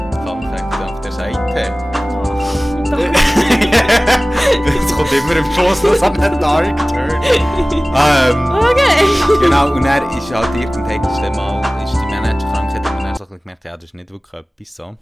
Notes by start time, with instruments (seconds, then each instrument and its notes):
Already playing: hammered dulcimer A2 G3 C4 E4 G4 A4, ambient pad G3 A3 C4, flute A5
0.12 hammered dulcimer G3, flute G5, kick, shaker
0.27 shaker
0.42 sub bass G1, hammered dulcimer G4, kick, claves
0.58 hammered dulcimer A4, shaker
0.72 sub bass E1, hammered dulcimer E4, clap, shaker
0.88 claves, shaker
1.03 sub bass B1, hammered dulcimer C4, shaker
1.18 shaker
1.33 sub bass B1, ambient pad B3 D4, hammered dulcimer B3, flute F5, kick, shaker
1.48 claves
1.64 hammered dulcimer G4, shaker
1.79 shaker
1.94 hammered dulcimer D4, clap, claves, shaker
2.10 shaker
2.24 hammered dulcimer G4, flute G5, kick, shaker
2.40 claves, shaker
2.54 hammered dulcimer D4, flute G5, kick, shaker
2.70 shaker
2.84 hammered dulcimer A4, flute A5, kick, claves, shaker
3.00 hammered dulcimer B4, shaker
3.15 hammered dulcimer G4, clap, shaker
3.30 claves, shaker
3.45 hammered dulcimer D4, flute G5, shaker
3.61 shaker
3.75 hammered dulcimer B3, flute B5, kick, claves, shaker
3.91 sub bass B1, shaker
3.97 shaker
4.02 shaker
4.06 hammered dulcimer G4, shaker
4.17 shaker
4.21 claves, shaker
4.36 hammered dulcimer D4, flute B5, clap, shaker
4.52 shaker
4.67 hammered dulcimer G4, kick, shaker
4.82 shaker
4.97 hammered dulcimer D4, kick, shaker
5.12 shaker
5.20 shaker
5.27 sub bass A1, hammered dulcimer A4, kick, claves, shaker
5.43 hammered dulcimer B4, shaker
5.58 hammered dulcimer G4, clap, claves, shaker
5.73 shaker
5.88 hammered dulcimer D4, shaker
6.03 claves, shaker
6.18 sub bass D2, hammered dulcimer D3, ambient pad F3 D4 E5, flute A5, kick, shaker
6.34 shaker
6.49 hammered dulcimer F4, claves, shaker
6.64 shaker
6.79 hammered dulcimer D4, clap, shaker
6.94 claves, shaker
7.09 hammered dulcimer F4, flute C6, kick, shaker
7.25 shaker
7.39 hammered dulcimer A3, kick, claves, shaker
7.55 shaker
7.70 hammered dulcimer E4, kick, shaker
7.85 claves, shaker
8.00 hammered dulcimer F4, clap, shaker
8.16 shaker
8.30 hammered dulcimer D4, flute D6, claves, shaker
8.46 shaker
8.60 hammered dulcimer D3, ambient pad C4, kick, shaker
8.75 sub bass D2, claves, shaker
8.91 hammered dulcimer F4, shaker
9.07 shaker
9.21 hammered dulcimer D4, clap, claves, shaker
9.37 shaker
9.51 hammered dulcimer F4, kick, shaker
9.67 claves, shaker
9.81 hammered dulcimer A3, kick, shaker
9.97 shaker
10.12 hammered dulcimer E4, kick, claves, shaker
10.28 shaker
10.42 sub bass C2, hammered dulcimer F4, clap, shaker
10.58 claves
10.73 hammered dulcimer D4, shaker
10.88 shaker
11.03 sub bass C2, ambient pad C3 G3, hammered dulcimer C3, flute G5, kick, shaker
11.18 claves, shaker
11.34 hammered dulcimer E4, shaker
11.49 shaker
11.64 hammered dulcimer C4, clap, claves, shaker
11.79 shaker
11.94 hammered dulcimer D4, flute B5, kick, shaker
12.09 hammered dulcimer E4, claves, shaker
12.24 hammered dulcimer G3, flute A5, kick, shaker
12.40 shaker
12.54 hammered dulcimer C5, kick, claves, shaker
12.70 shaker
12.85 hammered dulcimer E4, flute G5, clap, shaker
13.00 claves, shaker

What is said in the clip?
Fun Fact auf der Seite. Wow. Danke. Es kommt immer am Schluss noch so ein Dark Turn. Ähm, Okay. genau, und dann ist halt irgendwann ist dann mal, ist die Managerkrankheit, hat man dann so gemerkt, ja, das ist nicht wirklich etwas so.